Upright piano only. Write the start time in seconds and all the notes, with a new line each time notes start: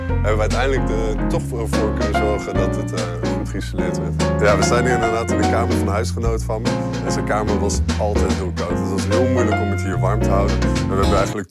0.10 A#3 A#4
0.76 C#3 F3 G#3 C4
1.18 C#2 D#3 F3 G#3 D#4
1.72 D#3 F3 G#3 C4 C#4 C#5
2.00 D#4 D#5
2.14 D#3 F3 G#3 C4 F4 F5
2.54 D3 F#3 G#3 C#4 D4 D5
3.22 D3 F#3 G#3 C#4
3.78 F3 F#3 G#3 C#4
4.19 F3 F#3 G#3 C#4 C#5
4.49 D#4 D#5
4.61 F3 F#3 G#3 C#4 F4 F5
4.89 F#4 F#5
5.03 F4 F5
5.28 D#3 F#3 A3 C4 D#5
5.33 D#4
5.42 F#4 F#5
5.69 D#3 F#3 A3 D#4
6.65 C#3 F3 G#3 C4
7.06 C#3 F3 G#3 C4
7.47 D3 F#3 G#3 B3
8.16 D3 F#3 G#3 A#3
8.70 F3 G#3 A#3 C4
9.11 C4 C5
9.37 F3 G#3 A#3 D#4 D#5
9.52 F4 F5
10.21 D#3 F#3 A3 C#4
10.62 D#3 F3 A3 C4
11.03 C#3 F3 G#3 D#4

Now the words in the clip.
hebben we uiteindelijk er toch voor, kunnen zorgen dat het eh, goed geïsoleerd werd. Ja, we staan hier inderdaad in de kamer van huisgenoot van me. En zijn kamer was altijd heel koud. Het was heel moeilijk om het hier warm te houden. En we hebben eigenlijk